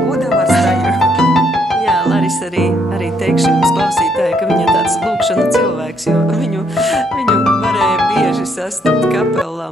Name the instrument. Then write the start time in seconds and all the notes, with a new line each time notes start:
upright piano
Already playing: D3 F3 C4 A4
0.14 C5
0.32 E5
0.48 G2 F3 B3 F5
0.67 F#5
0.84 G5
1.01 A5
1.18 C3 E3 B3 B5
1.36 A5
1.54 G#5
1.70 G5
1.88 A5
2.05 C3 E3 B3
2.56 G2 F3 A#3
3.27 C3 E3 A#3
3.44 G5
3.63 A#5
3.79 G#5
3.97 A5
4.15 C5
4.32 E5
4.49 F3 A3 E4 G5
4.67 A5
4.85 G5
5.02 F5
5.20 E5
5.36 B2 A3 D4 D5
5.54 B4
6.06 E3 G#3 D4
6.77 E5
6.93 G5
7.11 B5
7.27 A2 G3 C4 E6
7.46 D6
7.64 B5
7.81 A5
7.99 G#5
8.15 C3 D#3 A#3 G5
8.85 B2 D#3 A3 D#5
9.02 F#4
9.21 A4
9.38 C#5